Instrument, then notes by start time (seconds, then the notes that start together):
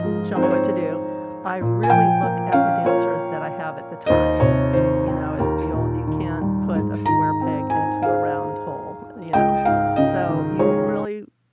felt piano
Already playing: G#2 D#3 F3 C5 D#5 F5
0.05 G#3
0.35 C4 D#4 C5
0.43 C#5
0.51 C5
1.61 A#2
1.83 G#5
1.90 F3 G5
2.23 A#3
2.53 C#4 F5
2.84 A#3 F4 C#5
4.06 D#2 C5 D#5
4.40 C3 C#5
4.73 D#3 C5
5.08 C4
5.38 D#2 G4 A#4
5.73 A#2
6.07 D#3
6.41 G3
6.75 G#2
7.06 D#3 A#5
7.41 C4
7.70 G#5
7.74 D#4
8.03 G#4 F5
8.07 C5
9.33 C#2 D#5 G5
9.65 G#2 F5
9.96 C#3 D#5
10.29 D#3
10.59 G#3 G#4 C#5